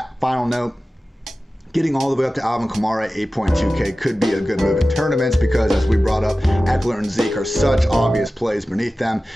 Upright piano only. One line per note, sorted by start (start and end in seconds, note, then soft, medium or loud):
3.47 3.75 E3 medium
3.47 3.76 C4 medium
3.47 3.77 D4 medium
3.47 3.77 B4 medium
4.57 4.86 E3 medium
4.57 4.87 C4 medium
4.57 4.88 D4 medium
4.57 4.88 A4 medium
6.43 6.72 F3 medium
6.43 6.72 G#3 medium
6.43 6.73 D#4 medium
6.47 6.74 G4 medium
7.54 7.83 F3 medium
7.54 7.83 A#3 medium
7.54 7.84 D4 medium
7.58 7.85 G#4 medium
7.91 8.27 F3 medium
7.91 8.27 A#3 medium
7.91 8.27 D4 medium
7.91 8.27 G#4 medium